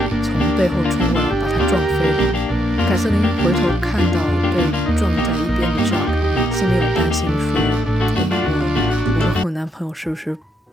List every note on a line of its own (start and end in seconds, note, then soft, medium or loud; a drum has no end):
0.10 0.41 G1 loud
0.10 0.67 A#3 medium
0.10 0.69 D4 medium
0.10 high conga soft
0.10 long guiro medium
0.40 0.65 D2 medium
0.40 0.56 A#3 medium
0.40 0.56 D4 medium
0.40 0.57 G4 medium
0.40 high conga medium
0.40 short guiro medium
0.56 short guiro medium
0.70 0.95 D2 medium
0.70 1.13 A#3 medium
0.70 1.12 D4 medium
0.70 high conga soft
0.70 long guiro medium
0.85 0.90 A#3 medium
0.85 0.90 D4 medium
0.85 0.91 F4 medium
1.00 1.25 A#1 medium
1.00 1.05 A#3 medium
1.00 1.06 D4 medium
1.00 1.06 A4 medium
1.00 high conga medium
1.00 short guiro medium
1.15 1.31 A#3 medium
1.15 1.31 D4 soft
1.15 1.30 D4 medium
1.15 1.29 F4 loud
1.15 1.31 A4 medium
1.15 short guiro medium
1.30 1.60 G1 loud
1.30 1.45 D4 medium
1.30 1.43 G4 loud
1.30 high conga soft
1.30 long guiro medium
1.44 1.60 D#4 medium
1.44 1.57 G4 medium
1.58 1.84 D2 medium
1.58 1.75 A#3 medium
1.58 1.76 D4 medium
1.58 1.74 D4 medium
1.58 1.76 F4 medium
1.58 1.74 G4 loud
1.58 high conga medium
1.58 short guiro medium
1.73 2.31 G4 medium
1.73 2.30 A#4 loud
1.73 short guiro medium
1.90 2.14 D2 loud
1.90 high conga soft
1.90 long guiro medium
2.04 2.10 A#3 medium
2.04 2.10 D4 medium
2.04 2.10 G4 medium
2.18 2.44 A#1 medium
2.18 2.24 A#3 medium
2.18 2.24 D4 medium
2.18 2.25 G4 loud
2.18 high conga medium
2.18 low conga medium
2.18 short guiro medium
2.34 2.49 A#3 medium
2.34 2.49 D4 medium
2.34 2.50 G4 medium
2.34 short guiro medium
2.49 2.80 A#1 medium
2.49 3.06 A#3 medium
2.49 3.06 D4 medium
2.49 high conga soft
2.49 long guiro medium
2.78 3.04 F2 medium
2.78 2.95 A#3 medium
2.78 2.95 D4 medium
2.78 2.95 F4 medium
2.78 high conga medium
2.78 short guiro medium
2.94 short guiro medium
3.07 3.33 F2 medium
3.07 3.51 A#3 medium
3.07 3.54 D4 medium
3.07 high conga soft
3.07 long guiro medium
3.23 3.29 A#3 medium
3.23 3.29 D4 medium
3.23 3.30 G4 medium
3.38 3.63 D2 medium
3.38 3.44 A#3 medium
3.38 3.44 D4 medium
3.38 3.44 G4 medium
3.38 high conga medium
3.38 short guiro medium
3.52 3.70 A#3 medium
3.52 3.70 D4 soft
3.52 3.68 D4 medium
3.52 3.68 F4 medium
3.52 3.70 F4 medium
3.52 short guiro medium
3.67 3.99 A#1 loud
3.67 3.76 D4 medium
3.67 3.74 G4 medium
3.67 high conga soft
3.67 long guiro medium
3.82 3.91 D4 medium
3.82 3.89 F4 medium
3.97 4.23 F2 medium
3.97 4.14 A#3 medium
3.97 4.14 D4 medium
3.97 4.07 D4 medium
3.97 4.04 F4 medium
3.97 4.15 F4 medium
3.97 high conga medium
3.97 short guiro medium
4.12 4.70 D4 medium
4.12 4.68 F4 medium
4.12 short guiro medium
4.28 4.52 F2 medium
4.28 high conga soft
4.28 long guiro medium
4.43 4.49 A#3 medium
4.43 4.49 D4 medium
4.43 4.49 G4 medium
4.58 4.82 D2 medium
4.58 4.64 A#3 medium
4.58 4.64 D4 medium
4.58 4.64 F4 medium
4.58 high conga medium
4.58 low conga medium
4.58 short guiro medium
4.73 4.88 A#3 medium
4.73 4.88 D4 medium
4.73 4.89 F4 medium
4.73 short guiro medium
4.86 5.18 D#2 loud
4.86 5.44 A#3 medium
4.86 5.45 D#4 medium
4.86 high conga soft
4.86 long guiro medium
5.17 5.42 A#1 medium
5.17 5.34 A#3 medium
5.17 5.34 D#4 medium
5.17 5.34 G4 medium
5.17 high conga medium
5.17 short guiro medium
5.33 short guiro medium
5.46 5.72 A#1 loud
5.46 5.90 A#3 medium
5.46 5.89 D#4 medium
5.46 high conga soft
5.46 long guiro medium
5.62 5.68 A#3 medium
5.62 5.68 D#4 medium
5.62 5.68 F4 medium
5.77 6.02 G2 medium
5.77 5.83 A#3 medium
5.77 5.83 D#4 medium
5.77 5.83 G4 medium
5.77 high conga medium
5.77 short guiro medium
5.91 6.08 A#3 medium
5.91 6.07 D4 medium
5.91 6.08 D#4 medium
5.91 6.06 F4 medium
5.91 6.09 G4 medium
5.91 short guiro medium
6.07 6.37 D#2 loud
6.07 6.22 D#4 medium
6.07 6.20 G4 medium
6.07 high conga soft
6.07 long guiro medium
6.21 6.37 D#4 medium
6.21 6.35 G4 medium
6.21 low conga medium
6.36 6.61 A#1 medium
6.36 6.53 A#3 medium
6.36 6.53 D#4 medium
6.36 6.45 D#4 medium
6.36 6.43 G4 medium
6.36 6.53 G4 medium
6.36 high conga medium
6.36 short guiro medium
6.51 7.09 G4 medium
6.51 7.07 A#4 medium
6.51 short guiro medium
6.67 6.91 A#1 medium
6.67 high conga soft
6.67 long guiro medium
6.81 6.87 A#3 medium
6.81 6.87 D#4 medium
6.81 6.87 G4 medium
6.95 7.21 D#2 medium
6.95 7.02 A#3 medium
6.95 7.02 D#4 medium
6.95 7.02 A4 medium
6.95 high conga medium
6.95 low conga medium
6.95 short guiro medium
7.10 7.26 A#3 medium
7.10 7.26 D#4 medium
7.10 7.27 G4 loud
7.10 short guiro medium
7.26 7.59 D2 loud
7.26 7.83 A3 medium
7.26 7.83 D4 medium
7.26 high conga soft
7.26 long guiro medium
7.56 7.81 A1 medium
7.56 7.72 A3 medium
7.56 7.72 D4 medium
7.56 7.72 F#4 medium
7.56 high conga medium
7.56 short guiro medium
7.71 short guiro medium
7.86 8.11 A1 loud
7.86 8.15 A3 medium
7.86 8.14 D4 medium
7.86 high conga soft
7.86 long guiro medium
8.01 8.06 A3 medium
8.01 8.07 D4 medium
8.01 8.07 F#4 medium
8.15 8.41 F#2 medium
8.15 8.21 A3 medium
8.15 8.21 D4 medium
8.15 8.22 F#4 medium
8.15 high conga medium
8.15 short guiro medium
8.31 8.47 A3 medium
8.31 8.47 D4 medium
8.31 8.45 D4 medium
8.31 8.47 F4 medium
8.31 8.47 F#4 medium
8.31 short guiro medium
8.45 8.78 D2 loud
8.45 8.60 D4 medium
8.45 8.60 F#4 medium
8.45 high conga soft
8.45 long guiro medium
8.61 8.89 D4 medium
8.61 8.89 F4 medium
8.61 low conga medium
8.75 9.00 A1 medium
8.75 8.92 A3 medium
8.75 8.92 D4 medium
8.75 8.92 F#4 medium
8.75 high conga medium
8.75 short guiro medium
8.90 9.33 D4 medium
8.90 9.32 F#4 medium
8.90 short guiro medium
9.06 9.30 A1 medium
9.06 high conga loud
9.06 long guiro medium
9.20 9.26 A3 medium
9.20 9.26 D4 medium
9.20 9.26 A4 medium
9.20 low conga medium
9.35 9.44 F#2 loud
9.35 9.41 A3 medium
9.35 9.41 D4 medium
9.35 9.41 F#4 medium
9.35 short guiro medium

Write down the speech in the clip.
从背后冲过来，把她撞飞了。凯瑟琳回头看到被撞在一边的 Jock，心里有担心，说：“哎，我我跟我男朋友是不是